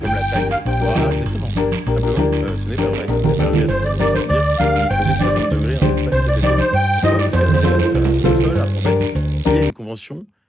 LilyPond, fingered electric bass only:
\new Staff \with { instrumentName = "Fingered electric bass" } { \clef bass \time 4/4 \key g \minor \tempo 4 = 198 g,,2 bes,,4 d,4 | g,,2 bes,,4 d,4 | g,,2 bes,,4 d,4 | g,,2 d,4 d,4 |
g,,2 d,4 d,4 | c,2 g,4 g,4 | f,2 c,4 c,4 | g,2 d,4 d,4 | }